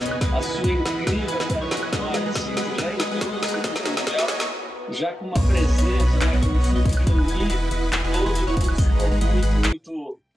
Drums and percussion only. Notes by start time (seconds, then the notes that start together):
0.06 closed hi-hat
0.11 high woodblock
0.21 kick, snare, closed hi-hat
0.43 closed hi-hat
0.64 kick, closed hi-hat
0.86 snare, closed hi-hat
1.07 kick, snare, closed hi-hat, high woodblock
1.28 closed hi-hat
1.40 snare
1.50 kick, closed hi-hat
1.71 snare, closed hi-hat
1.77 closed hi-hat
1.83 high woodblock
1.93 kick, snare, closed hi-hat
2.14 snare, closed hi-hat
2.35 kick, snare, closed hi-hat
2.57 snare, closed hi-hat
2.78 kick, snare, closed hi-hat, high woodblock
3.00 snare, closed hi-hat
3.21 kick, snare, closed hi-hat
3.43 snare, closed hi-hat
3.48 closed hi-hat
3.54 high woodblock
3.64 kick, snare, closed hi-hat
3.76 snare
3.86 snare, closed hi-hat
3.97 snare
4.07 kick, snare, closed hi-hat
4.19 snare
4.28 snare, closed hi-hat
4.40 snare
5.36 kick, closed hi-hat, crash
5.57 closed hi-hat
5.78 closed hi-hat
6.00 closed hi-hat
6.21 clap, closed hi-hat, high woodblock
6.43 kick, closed hi-hat
6.64 closed hi-hat
6.85 kick, closed hi-hat
6.89 closed hi-hat
6.93 closed hi-hat
6.97 high woodblock
7.07 kick, closed hi-hat
7.19 high woodblock
7.28 closed hi-hat
7.50 closed hi-hat
7.71 closed hi-hat
7.93 clap, closed hi-hat, high woodblock
8.14 closed hi-hat
8.35 closed hi-hat
8.57 kick, closed hi-hat
8.61 closed hi-hat
8.64 closed hi-hat
8.69 high woodblock
8.78 kick, closed hi-hat
9.00 closed hi-hat
9.21 closed hi-hat
9.43 closed hi-hat
9.64 clap, closed hi-hat, high woodblock